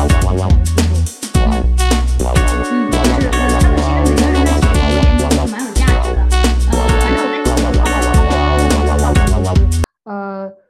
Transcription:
0.09 E2 D4 F#4 A4 C#5, kick, closed hi-hat, shaker
0.21 F#2, kick, closed hi-hat, shaker
0.38 shaker
0.50 E2, kick, snare
0.66 closed hi-hat, shaker
0.78 snare, closed hi-hat, shaker
0.95 shaker
1.06 open hi-hat
1.22 snare, closed hi-hat, shaker
1.35 B1 F#4, kick, closed hi-hat, shaker
1.51 F#4, shaker
1.64 B1
1.79 F#4, closed hi-hat, shaker
1.91 snare, closed hi-hat, shaker
2.07 shaker
2.19 B1, open hi-hat
2.36 D4 F#4 A4 C#5, kick, closed hi-hat, shaker
2.47 closed hi-hat, shaker
2.64 shaker
2.93 B1 E4, snare, closed hi-hat, shaker
3.04 snare, closed hi-hat, shaker
3.21 B1, kick, snare, shaker
3.32 D4 F#4 A4 C#5, open hi-hat
3.49 closed hi-hat, shaker
3.60 D2, kick, closed hi-hat, shaker
3.77 snare, shaker
4.06 closed hi-hat, shaker
4.17 D2, snare, closed hi-hat, shaker
4.34 F#4, shaker
4.46 E4, open hi-hat
4.62 E2 D4 E4 F#4 A4 C#5, kick, shaker
4.74 D2 D4, kick, closed hi-hat, shaker
4.91 shaker
5.03 D2, kick, snare
5.19 D2, closed hi-hat, shaker
5.31 snare, closed hi-hat, shaker
5.47 shaker
5.59 open hi-hat
5.76 B1, snare, closed hi-hat, shaker
5.87 B1 F#4, kick, closed hi-hat, shaker
6.03 F#4, shaker
6.16 B1
6.31 F#4, closed hi-hat, shaker
6.44 snare, closed hi-hat, shaker
6.60 shaker
6.72 B1 A4, open hi-hat
6.89 D4 F#4 A4 C#5, kick, closed hi-hat, shaker
7.01 closed hi-hat, shaker
7.17 shaker
7.45 B1, snare, closed hi-hat, shaker
7.57 snare, closed hi-hat, shaker
7.73 B1, kick, snare, shaker
7.86 D4 F#4 A4 C#5, open hi-hat
8.02 closed hi-hat, shaker
8.14 D2 F#4, kick, closed hi-hat, shaker
8.30 snare, shaker
8.59 closed hi-hat, shaker
8.70 D2, snare, closed hi-hat, shaker
8.87 shaker
8.99 open hi-hat
9.15 E2 D4 F#4 A4 C#5, kick, closed hi-hat, shaker
9.27 F#2, kick, closed hi-hat, shaker
9.44 shaker
9.55 E2, kick, snare
9.72 closed hi-hat, shaker

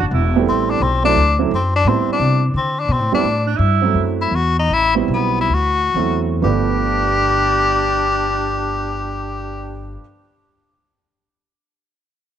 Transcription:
0.00 F#1
0.11 E1 E4
0.36 G3 A3 B3 C4 E4
0.46 A1 C4
0.70 D4
0.80 B1 C4
1.03 F#3 A3 C4 D4 E4
1.16 D2
1.39 F#3 A3 C4 E4
1.51 F#2 C4
1.76 D4
1.85 A2 G3 B3 C4 E4
2.07 muted upright bass stroke
2.12 D4
2.19 C3
2.54 D3 C4
2.80 D4
2.88 B2
2.93 C4
3.00 A2
3.12 F#2 G3 B3 C4 D4 E4
3.23 A2
3.46 D4
3.58 G2 E4
3.81 F#3 A3 C4 E4
3.94 F#2
4.21 E4
4.31 E2 F#4
4.59 D#4
4.69 A1
4.73 E4
4.95 G3 B3 C4 E4
5.08 B1
5.14 B3
5.41 E4
5.49 D2
5.54 F#4
5.94 E2 F#3 A3 C4 E4
6.42 G1 G2 D3 F3 A3 B3 D4 G4

